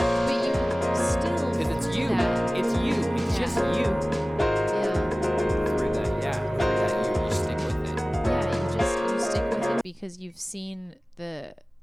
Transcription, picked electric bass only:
0.00 A#1
0.54 F2
1.65 A#1
2.20 A#1
2.75 F2
3.85 D#2
4.40 G#1
4.95 D#2
6.05 G#1
6.60 G#1
7.15 D#2
8.25 F1

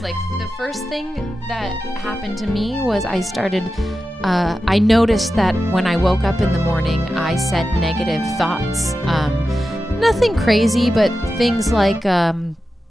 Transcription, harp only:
5.10 F3
5.34 A3
5.54 F3
5.79 C4
6.21 F4
6.42 E3
6.65 G3
6.85 E3
7.09 C4
7.53 E4
7.72 F3
7.95 A3
8.16 F3
8.39 D4
8.83 F4
9.02 E3
9.26 C4
9.45 E3
9.69 D4
10.12 E4
10.33 F3
10.58 A3
10.79 F3
11.03 C4
11.47 F4
11.67 F3
11.91 A3

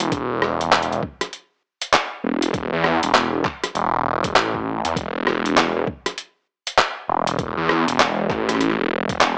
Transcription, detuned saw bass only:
0.12 E1
0.42 E1
0.91 E1
2.24 E1
2.73 E2
3.03 E1
3.75 E1
4.35 A1
4.85 E2
4.96 E1
5.27 E1
5.75 E1
7.08 E1
7.57 E2
7.87 E1
8.30 A1
8.79 E1
9.09 E1
9.20 E1

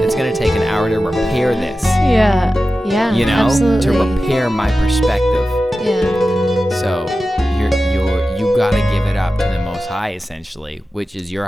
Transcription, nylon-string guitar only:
Already playing: E4 A4 C#5
0.48 E3
1.15 E4 A4 C#5
1.85 F#3
2.54 F#4 A#4 C#5
3.23 C#3
3.93 F#4 A#4 C#5
4.64 B3
5.34 F#4 B4 D#5
6.02 F#3
6.71 F#4 B4 D#5
7.39 C#4
8.06 B4 C#5 F5
8.72 G#3
9.39 B4 C#5 F5

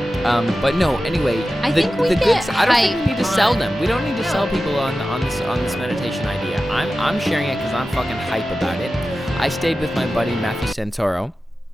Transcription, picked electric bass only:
0.14 F2
0.49 G1
0.82 G1
1.16 G1
1.50 D2
1.83 G2
2.16 A1
2.51 A1
3.19 A1
3.52 A1
3.86 A1
4.20 A1
4.55 A1
4.89 A1
5.22 G1
5.56 F2
5.90 G1
6.24 G1
6.57 G1
6.92 D2
7.26 G2
7.60 D2
7.93 F1
8.61 F1
8.94 F1
9.28 F1
9.62 F1
9.95 F1
10.29 F#1
10.62 G1

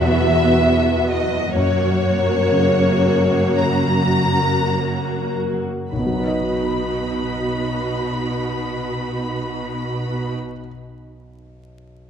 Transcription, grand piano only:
Already playing: E2 B2
1.56 F#2
2.52 C#3
5.92 B1
5.99 B2
6.06 F#3
6.13 D#4
6.20 B4
6.28 D#5

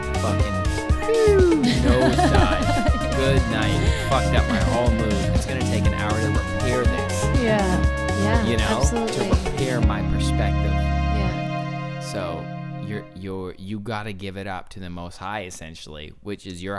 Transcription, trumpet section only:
Already playing: F#4
0.16 D#5
0.40 D#5
0.66 C#5
0.90 D#5
1.89 C#5
2.07 F5
2.14 D#5
2.64 F5
2.89 D#5
3.14 C#5
3.63 C5
4.13 C5
4.37 C#5
4.61 C5
4.87 C5
5.85 C5
6.09 C#5
6.59 D#5
6.84 C#5
7.08 C5
7.33 C#5
7.58 C#5

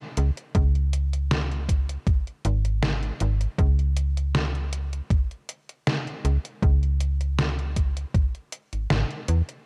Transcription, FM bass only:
0.18 C#2
0.55 C#2
2.45 G#1
3.21 G#1
3.59 C#2
6.25 C#2
6.63 C#2
8.73 G#1
8.91 G#1
9.29 E2

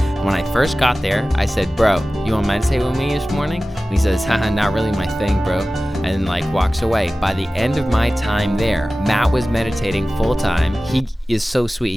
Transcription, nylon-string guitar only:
0.00 A2 A3 C4 G4
0.64 D3 A3 C4 G4
1.11 A3 C4 G4
1.30 A2
1.78 A3 C4 G4
1.96 D3
2.13 A3 C4 G4
2.63 A2 A3 C4 G4
2.95 A3 C4
3.28 A2 G3 C#4 E4
3.46 G3 C#4 E4
3.94 E3 G3 C#4 E4
4.26 G3 C#4 E4
4.61 D3 A3 C4 F#4
4.92 A3 C4 F#4
5.27 A2 A3 C4 F#4
5.94 D#3 A#3 C4 G4
6.11 A#3 C4 G4
6.40 A#3 C4 G4
6.59 A#2
7.07 D#3 A3 C4
7.26 F2
7.73 D#3 A3 C4
7.92 C3
8.24 D#3 A3 C4
8.57 C3 D#3 A#3 D4
9.04 D#3 A#3 D4
9.24 G2
9.56 D#3 A#3 D4
9.90 D3 A3 C4 G4
10.22 A3 C4 G4
10.57 A2 A3 C4 G4
10.89 A3 C4 G4

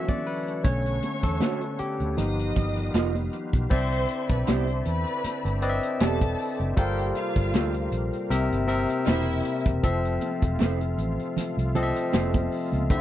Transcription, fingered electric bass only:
0.65 B1
1.23 E2
1.80 muted fingered electric bass stroke
2.00 D2
2.18 G1
2.56 G1
2.94 F1
3.54 B1
3.71 C2
4.29 B1
4.48 C2
4.86 E2
5.24 muted fingered electric bass stroke
5.45 G1
6.01 E1
6.60 F#1
6.77 G1
7.36 G1
7.54 D2
7.92 A#1
8.30 C2
8.51 G1
9.07 E1
9.66 E1
9.84 F1
10.43 E1
10.61 F1
10.98 A1
11.37 muted fingered electric bass stroke
11.57 C2
12.14 F1
12.73 C#2
12.90 D2

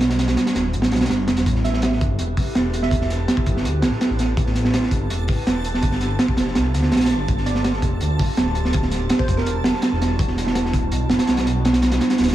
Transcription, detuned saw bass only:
Already playing: B1
0.55 D1
0.74 A1
0.92 B1
1.10 G1
1.28 E1
1.46 A1
2.01 G1
2.19 E1
2.37 A1
2.55 E1
3.47 G1
3.65 D2
3.83 A1
4.10 A1
4.37 A1
4.91 G1
5.10 E1
5.29 A1
5.46 E1
5.83 G1
6.37 F1
6.56 C2
6.74 D2
6.92 A#1
7.10 G1
7.29 G1
7.82 F1
8.01 D2
8.19 G1
8.37 D1
9.28 F1
9.46 E1
9.64 E1
9.92 E1
10.19 E1
10.74 D1
10.92 B1
11.10 E1
11.28 B1
12.19 D1

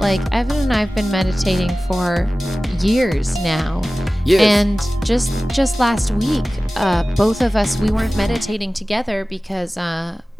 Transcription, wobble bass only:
0.02 F1
1.21 F1
2.16 F#1
2.64 D#1
3.12 F1
3.83 F1
5.02 F1
5.97 F#1
6.45 D#1
6.93 F1
7.64 F1
7.88 F2
8.25 G#1

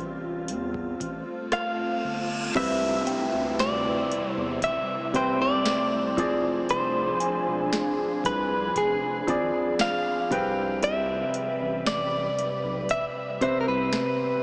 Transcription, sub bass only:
Already playing: A1
0.49 E2
1.01 A1
2.04 G1
2.56 C2
3.33 D2
4.11 E2
4.37 E2
5.14 C2
5.40 C2
6.18 F1
6.69 F1
7.47 E1
8.24 C2
8.76 F1
9.28 G#1
10.31 C2
11.61 A1
12.38 B1
12.64 B1
13.41 C2
13.68 C2

